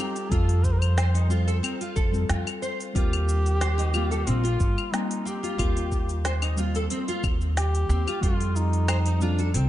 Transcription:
Already playing: synth keys G3 C4 F4 A4
0.00 nylon-string guitar C4, duduk G4
0.16 open hi-hat, shaker
0.29 upright bass F2, synth keys G3 C4 F4 A4, nylon-string guitar F4, duduk A4, kick, open hi-hat, shaker
0.49 open hi-hat, shaker
0.64 duduk C5, kick, shaker
0.72 duduk A#4
0.79 duduk C5, open hi-hat, claves, shaker
0.98 nylon-string guitar C5, snare, open hi-hat, shaker
1.14 nylon-string guitar D#4, open hi-hat, shaker
1.28 synth keys G3 C4 F4 A4, nylon-string guitar F4, shaker
1.48 nylon-string guitar A4, open hi-hat, shaker
1.63 nylon-string guitar C4, open hi-hat, claves, shaker
1.81 nylon-string guitar F4, open hi-hat, shaker
1.96 upright bass F2, nylon-string guitar A4, kick, shaker
2.12 synth keys G3 C4 F4, shaker
2.16 synth keys A4
2.29 upright bass F2, nylon-string guitar F4, snare, open hi-hat, shaker
2.47 open hi-hat, claves, shaker
2.62 nylon-string guitar C5, shaker
2.80 open hi-hat, shaker
2.93 upright bass D#2, synth keys G3 C4 F4, nylon-string guitar F4, duduk G4, kick, open hi-hat, shaker
2.97 synth keys A#4
3.13 open hi-hat, claves, shaker
3.29 shaker
3.46 open hi-hat, shaker
3.61 nylon-string guitar C5, snare, open hi-hat, shaker
3.78 nylon-string guitar D#4, open hi-hat, shaker
3.93 synth keys G3 A#3 C4 F4, nylon-string guitar F4, claves, shaker
4.11 nylon-string guitar A4, open hi-hat, shaker
4.27 upright bass A#1, nylon-string guitar C4, duduk F4, open hi-hat, shaker
4.44 nylon-string guitar F4, open hi-hat, shaker
4.60 upright bass G2, kick, shaker
4.78 claves, shaker
4.92 synth keys G3 A#3 C4 F4, duduk D#4, snare, open hi-hat, shaker
5.11 open hi-hat, shaker
5.25 nylon-string guitar C4, duduk G4, shaker
5.43 nylon-string guitar F4, open hi-hat, shaker
5.57 upright bass D#2, synth keys G3 C4 F4 A#4, nylon-string guitar F4, kick, open hi-hat, claves, shaker
5.77 open hi-hat, shaker
5.92 kick, shaker
6.09 open hi-hat, shaker
6.25 nylon-string guitar C5, snare, open hi-hat, shaker
6.42 nylon-string guitar D#4, open hi-hat, claves, shaker
6.56 synth keys G3 A#3 C4 F4, nylon-string guitar F4, shaker
6.75 nylon-string guitar A4, open hi-hat, shaker
6.90 nylon-string guitar C4, open hi-hat, shaker
7.08 nylon-string guitar F4, open hi-hat, shaker
7.24 upright bass D#2, kick, claves, shaker
7.41 shaker
7.57 duduk G4, snare, open hi-hat, shaker
7.75 open hi-hat, shaker
7.89 upright bass D#2, nylon-string guitar C4, shaker
8.07 nylon-string guitar F4, open hi-hat, claves, shaker
8.21 upright bass F2, synth keys G3 C4 F4 A4, nylon-string guitar F4, duduk F4, kick, open hi-hat, shaker
8.41 open hi-hat, shaker
8.56 duduk D#4, shaker
8.73 open hi-hat, shaker
8.88 nylon-string guitar C5, snare, open hi-hat, claves, shaker
9.06 nylon-string guitar D#4, open hi-hat, shaker
9.20 synth keys G3 C4 F4, duduk D4, nylon-string guitar F4, shaker
9.24 synth keys A4
9.39 nylon-string guitar A4, open hi-hat, shaker
9.54 upright bass C2, duduk C4, nylon-string guitar C4, open hi-hat, shaker

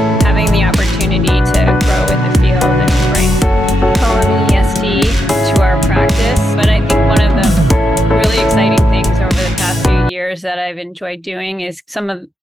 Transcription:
Already playing: upright bass A2, string machine A2 C#3 E3 C#4 E4, grand piano C#4 E4 A4
0.21 upright bass A1, kick, closed hi-hat
0.47 upright bass A1, closed hi-hat
0.74 upright bass A1, kick, snare, closed hi-hat
1.01 upright bass A1, closed hi-hat
1.27 upright bass B1, string machine B2 D3 F#3 D4 F#4, grand piano D4 F#4 B4, kick, closed hi-hat
1.54 upright bass B1, closed hi-hat
1.68 grand piano D4 F#4 B4
1.81 upright bass B1, kick, snare, closed hi-hat
2.08 upright bass B2, closed hi-hat
2.35 upright bass B1, kick, closed hi-hat
2.61 upright bass B1, grand piano D4 F#4 B4, closed hi-hat
2.88 upright bass B1, kick, snare, closed hi-hat
3.15 upright bass E1, open hi-hat
3.42 upright bass F#1, string machine A2 C#3 C#4, grand piano C#4 F#4 A4, kick, closed hi-hat
3.68 upright bass F#1, closed hi-hat
3.82 grand piano C#4 F#4 A4
3.95 upright bass F#1, kick, snare, closed hi-hat
4.09 grand piano C#4 F#4 A4
4.22 upright bass F#2, closed hi-hat
4.49 upright bass F#1, kick, closed hi-hat
4.76 upright bass F#1, closed hi-hat
5.02 upright bass F#1, kick, snare, closed hi-hat
5.29 upright bass G#1, string machine G#2 E3 E4, grand piano C#4 E4 G#4, open hi-hat
5.56 kick, closed hi-hat
5.83 upright bass G#1, closed hi-hat
5.96 grand piano C#4 E4 G#4
6.09 upright bass G#1, kick, snare, closed hi-hat
6.36 upright bass G#2, closed hi-hat
6.63 upright bass G#1, kick, closed hi-hat
6.90 upright bass G#1, grand piano C#4 E4 G#4, closed hi-hat
7.17 upright bass G#1, kick, closed hi-hat, high tom
7.30 mid tom
7.43 upright bass G#1, mid tom, open hi-hat
7.57 floor tom
7.70 upright bass A1, string machine A2, grand piano C#4 E4 A4, kick, closed hi-hat
7.97 upright bass A1, closed hi-hat
8.10 grand piano C#4 E4 A4
8.24 upright bass A1, kick, snare, closed hi-hat
8.37 grand piano C#4 E4 A4
8.51 upright bass A2, closed hi-hat
8.78 upright bass A1, kick, closed hi-hat
9.04 upright bass A1, closed hi-hat
9.31 upright bass A1, kick, snare, closed hi-hat
9.58 upright bass A1, open hi-hat
9.85 upright bass B1, string machine B2 D3 F#3 D4 F#4, grand piano D4 F#4 B4, kick, closed hi-hat

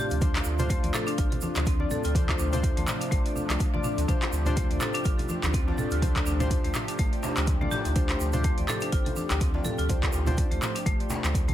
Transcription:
Already playing: analog synth pad C3 F3 A3 D4 F4, synth keys D4 F4 D5
0.10 sub bass D2, closed hi-hat, shaker
0.21 synth keys D4 F4 C5, marimba D4, kick, closed hi-hat, high conga, low conga, shaker
0.35 clap, closed hi-hat, muted conga
0.44 sub bass D2, shaker
0.59 synth keys D4 F4 C5, closed hi-hat, mid tom, low conga, shaker
0.70 marimba A3, kick, closed hi-hat, shaker
0.83 sub bass D2, marimba D5, closed hi-hat, muted conga, high conga
0.93 marimba A4, clap, mid tom, shaker
1.07 marimba D4, closed hi-hat, shaker
1.18 sub bass A1, marimba F4, kick, closed hi-hat, muted conga, shaker
1.32 closed hi-hat, low conga
1.41 marimba D4, high conga, shaker
1.55 sub bass D2, clap, closed hi-hat, muted conga, shaker
1.66 marimba C4, kick, closed hi-hat, shaker
1.80 synth keys D4 F4 D5, high conga
1.91 marimba A4, mid tom, muted conga, low conga, shaker
2.04 sub bass D2, marimba F4, closed hi-hat, shaker
2.15 synth keys D4 F4 C5, kick, closed hi-hat, high conga, low conga, shaker
2.29 kick, clap, closed hi-hat, muted conga
2.39 sub bass D2, marimba D4, shaker
2.53 synth keys D4 F4 C5, closed hi-hat, mid tom, low conga, shaker
2.63 kick, closed hi-hat, shaker
2.77 sub bass D2, marimba A3, closed hi-hat, muted conga, high conga
2.87 clap, mid tom, shaker
3.01 marimba D4, closed hi-hat, shaker
3.11 sub bass A1, marimba A3, kick, closed hi-hat, muted conga, shaker
3.25 marimba D5, closed hi-hat
3.36 marimba D4, low conga, shaker
3.49 sub bass C2, clap, closed hi-hat, muted conga, shaker
3.60 kick, closed hi-hat, high conga, shaker
3.74 synth keys D4 F4 D5, marimba D5, high conga, low conga
3.84 marimba D4, mid tom, muted conga, shaker
3.97 sub bass D2, closed hi-hat, shaker
4.08 synth keys D4 F4 C5, marimba D4, analog synth pad G4, kick, closed hi-hat, high conga, low conga, shaker
4.22 clap, closed hi-hat, djembe slap, muted conga
4.32 sub bass D2, shaker
4.46 synth keys D4 F4 C5, closed hi-hat, mid tom, low conga, shaker
4.57 marimba A3, kick, closed hi-hat, shaker
4.70 sub bass D2, marimba D5, closed hi-hat, muted conga, high conga
4.80 marimba A4, clap, mid tom, djembe tone, shaker
4.94 marimba D4, closed hi-hat, shaker
5.04 sub bass A1, marimba F4, kick, closed hi-hat, muted conga, shaker
5.19 closed hi-hat, djembe tone, low conga
5.29 marimba D4, high conga, shaker
5.43 sub bass D2, clap, closed hi-hat, muted conga, djembe bass, shaker
5.54 marimba C4, kick, closed hi-hat, shaker
5.68 synth keys D4 F4 D5, djembe slap, high conga
5.78 marimba A4, mid tom, muted conga, low conga, shaker
5.91 sub bass D2, marimba F4, closed hi-hat, shaker
6.02 synth keys D4 F4 C5, kick, closed hi-hat, high conga, low conga, shaker
6.16 kick, clap, closed hi-hat, muted conga
6.26 sub bass D2, marimba D4, djembe tone, shaker
6.40 synth keys D4 F4 C5, closed hi-hat, mid tom, low conga, djembe bass, shaker
6.50 kick, closed hi-hat, shaker
6.64 sub bass D2, marimba A3, closed hi-hat, muted conga, high conga
6.74 clap, mid tom, shaker
6.88 marimba D4, closed hi-hat, shaker
6.98 sub bass A1, marimba A3, kick, closed hi-hat, muted conga, shaker
7.12 marimba D5, closed hi-hat
7.23 marimba D4, djembe slap, djembe tone, low conga, shaker
7.36 sub bass D2, clap, closed hi-hat, muted conga, shaker
7.47 kick, closed hi-hat, high conga, shaker
7.61 marimba A3, synth keys D4 F4 D5, high conga, low conga
7.71 marimba G4, mid tom, muted conga, djembe slap, shaker
7.85 sub bass D2, closed hi-hat, djembe tone, djembe bass, shaker
7.96 marimba D4, synth keys D4 F4 C5, kick, closed hi-hat, high conga, low conga, shaker
8.09 clap, closed hi-hat, muted conga, djembe slap
8.20 sub bass D2, shaker
8.33 synth keys D4 F4 C5, closed hi-hat, mid tom, low conga, shaker
8.44 marimba A3, kick, closed hi-hat, shaker
8.57 sub bass D2, marimba D5, closed hi-hat, muted conga, high conga
8.68 marimba A4, clap, mid tom, djembe tone, shaker
8.81 marimba D4, closed hi-hat, shaker
8.92 sub bass A1, marimba F4, kick, closed hi-hat, muted conga, shaker
9.06 closed hi-hat, djembe tone, low conga
9.16 marimba D4, high conga, shaker
9.30 sub bass D2, clap, closed hi-hat, muted conga, djembe bass, shaker
9.40 marimba C4, kick, closed hi-hat, shaker
9.54 synth keys D4 F4 D5, djembe slap, high conga
9.65 marimba A4, mid tom, muted conga, low conga, shaker
9.78 sub bass D2, marimba F4, closed hi-hat, shaker
9.89 synth keys D4 F4 C5, kick, closed hi-hat, high conga, low conga, shaker
10.03 kick, clap, closed hi-hat, muted conga, djembe slap
10.13 sub bass D2, marimba D4, djembe tone, shaker
10.26 synth keys D4 F4 C5, closed hi-hat, mid tom, low conga, djembe bass, shaker
10.37 kick, closed hi-hat, shaker
10.51 sub bass D2, marimba A3, closed hi-hat, muted conga, high conga
10.62 clap, mid tom, djembe tone, shaker
10.75 marimba D4, closed hi-hat, shaker
10.86 sub bass A1, marimba A3, kick, closed hi-hat, muted conga, high conga, shaker
11.00 marimba D5, closed hi-hat
11.09 marimba D4, djembe slap, djembe tone, low conga, shaker
11.24 sub bass D2, clap, closed hi-hat, muted conga, shaker
11.35 kick, closed hi-hat, high conga, shaker
11.48 marimba A3, closed hi-hat, high conga, low conga

